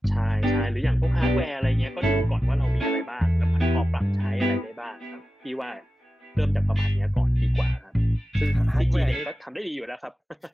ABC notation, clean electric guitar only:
X:1
M:4/4
L:1/8
Q:1/4=76
K:Glyd
V:1 name="Clean electric guitar"
z [B,DG] z [B,DG] z [CEA] z [CEA] | z [B,EG] z [B,EG] z4 | z [B,DG] z [B,DG] z [CEA] z [CEA] |]